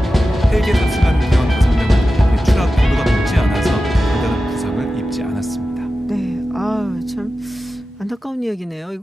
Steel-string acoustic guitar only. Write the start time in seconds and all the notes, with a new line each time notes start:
Already playing: E2
0.14 E3 C#4 E4
0.45 E2
0.72 D3 G#3 B3 E4
0.89 B3 E4
1.03 B2
1.31 D3 G#3 B3 E4
1.49 B3 E4
1.60 E2
1.90 D3 G#3 B3 E4
2.08 B3 E4
2.20 B2
2.48 D3 G#3 B3 E4
2.67 B3 E4
2.78 E2
3.08 D3 G#3 B3 E4
3.24 B3 E4
3.36 B2
3.65 D3 G#3 B3 E4
3.83 B3 E4
3.94 E2 B2 D3 G#3 B3 E4